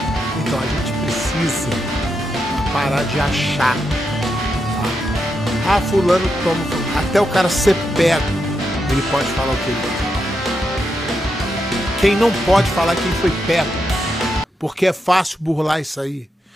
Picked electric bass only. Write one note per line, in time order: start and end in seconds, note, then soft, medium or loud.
0.01 0.13 D1 medium
0.16 0.28 D1 medium
0.32 0.44 A1 medium
0.47 0.59 D1 medium
0.64 0.76 D1 medium
0.78 0.91 D1 loud
0.94 1.06 D1 medium
1.10 1.22 F#1 medium
1.25 1.37 F1 medium
1.41 1.53 F1 medium
1.56 1.69 C2 medium
1.72 1.84 F1 medium
1.88 2.00 F1 medium
2.03 2.16 F1 medium
2.19 2.31 F1 medium
2.35 2.47 F1 medium
2.51 2.63 F1 medium
2.66 2.78 G1 medium
2.82 2.94 D2 medium
2.98 3.10 G1 medium
3.14 3.26 G1 medium
3.28 3.40 G1 medium
3.44 3.56 G1 medium
3.59 3.72 G1 medium
3.75 3.91 G1 medium
3.91 4.03 D1 medium
4.07 4.19 A1 medium
4.22 4.34 D1 medium
4.38 4.50 D1 medium
4.53 4.65 D1 medium
4.69 4.81 D1 medium
4.84 4.96 D1 medium
5.01 5.13 D1 medium
5.15 5.27 D1 medium
5.32 5.44 A1 medium
5.47 5.59 D1 medium
5.63 5.75 D1 medium
5.77 5.90 D1 medium
5.94 6.06 D1 medium
6.10 6.22 E1 loud
6.24 6.37 F1 medium
6.41 6.53 F1 medium
6.56 6.68 C2 medium
6.72 6.84 F1 medium
6.88 7.00 F1 medium
7.03 7.15 F1 medium
7.19 7.31 F1 medium
7.34 7.46 F1 medium
7.49 7.62 F1 medium
7.66 7.78 G1 medium
7.81 7.93 D2 medium
7.97 8.09 G1 medium
8.13 8.25 G1 medium
8.28 8.40 G1 medium
8.43 8.55 G1 medium
8.58 8.71 G1 medium
8.73 8.86 B1 medium
8.90 9.00 C2 medium
9.06 9.16 C2 medium
9.21 9.31 G1 medium
9.37 9.53 C2 medium
9.53 9.62 B1 medium
9.69 9.79 B1 medium
9.84 9.94 B1 medium
10.00 10.09 D2 medium
10.15 10.25 C2 medium
10.29 10.40 C2 medium
10.46 10.56 C2 medium
10.62 10.72 C#2 medium
10.78 10.88 D1 medium
10.92 11.02 C2 medium
11.08 11.18 C2 medium
11.24 11.34 B1 medium
11.41 11.50 C2 medium
11.56 11.66 C2 medium
11.71 11.81 G1 medium
11.87 11.97 C2 medium
12.03 12.12 B1 medium
12.19 12.28 B1 medium
12.34 12.44 B1 medium
12.49 12.59 B1 medium
12.66 12.75 C2 medium
12.80 12.90 C2 medium
12.96 13.06 C2 medium
13.12 13.22 G1 medium
13.27 13.37 A1 medium
13.43 13.53 G1 medium
13.59 13.69 G1 medium
13.74 13.84 E2 medium
13.90 14.05 D1 medium
14.05 14.20 D1 medium
14.21 14.35 D1 loud
14.36 14.44 D1 medium